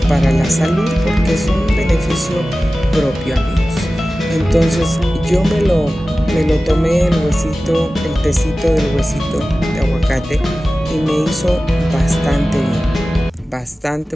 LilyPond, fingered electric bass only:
\new Staff \with { instrumentName = "Fingered electric bass" } { \clef bass \time 4/4 \key e \major \tempo 4 = 144 e,4 dis,16 e,8 r8. gis,16 e16 e16 cis,8 r16 | b,,8 b,,16 b,,8 r16 b,16 r16 dis,16 r16 b,,16 r16 b,,16 b,,8. | a,,4 gis,,16 a,,8 r8. cis,16 a,16 a,16 a,,8 r16 | e,,8 r8 dis,8 r16 gis,,8 gis,,16 dis,8 e,8 e,,16 r16 |
e,,8 r8 e,,8 r16 e,,8 dis,8 r16 e,,4 | a,,8 r8 gis,,8 r16 cis,8 cis,16 gis,,8 a,8 a,,16 r16 | b,,8 r8 b,,8 r16 b,,8 a,,8 r16 b,,4 | e,8 r8 dis,8 r16 gis,8 gis,16 dis,8 e8 e,16 r16 | }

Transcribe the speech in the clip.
para la salud, porque son un beneficio propio, amigos. Entonces yo me lo, me lo tomé el huesito, el tecito del huesito de aguacate y me hizo bastante bien, bastante,